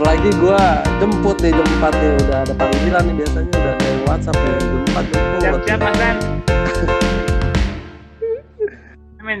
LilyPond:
<<
  \new Staff \with { instrumentName = "Grand piano" } { \time 4/4 \key f \mixolydian \tempo 4 = 112 <d' f' bes'>4 r8 <d' f' bes'>4 r16 <d' f' bes'>8. <ees' g' c''>8~ | <ees' g' c''>8 r16 <ees' g' c''>4~ <ees' g' c''>16 r8 <ees' g' c''>4 r8 | <f' a' c''>4 r8 <f' a' c''>4 r16 <f' a' ees''>4 r16 | <f' a' c''>8 r16 <f' a' c''>4~ <f' a' c''>16 r2 | }
  \new Staff \with { instrumentName = "Analog synth bass" } { \clef bass \time 4/4 \key f \mixolydian bes,,8 bes,,8 bes,,8 bes,,8 bes,,8 bes,,8 bes,,8 c,8~ | c,8 c,8 c,8 c,8 c,8 c,8 c,8 g,,8 | f,,8 f,,8 f,,8 f,,8 f,,8 f,,8 f,,8 g,,8 | f,,8 f,,8 f,,8 f,,8 r2 | }
  \new DrumStaff \with { instrumentName = "Drums" } \drummode { \time 4/4 <hh bd>16 toml16 hh8 <hh sn>8 <hh bd>8 hh8 hh8 <hh sn>8 hh8 | <hh bd>16 toml16 hh8 <hh sn>8 <hh bd>8 hh8 <hh bd>8 <hh sn>8 <hh bd>8 | <hh bd>16 toml16 hh8 <hh sn>8 <hh bd>8 hh8 hh8 <hh sn>8 hh8 | <hh bd>8 hh8 <hh sn>8 <hh bd>16 toml16 <bd sn>4 r4 | }
>>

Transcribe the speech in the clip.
lagi gua jemput nih jam 4 nih udah ada panggilan nih biasanya udah ada yang WhatsApp nih iya. jam 4 jemput. Siap, siap Mas Dan. Amin,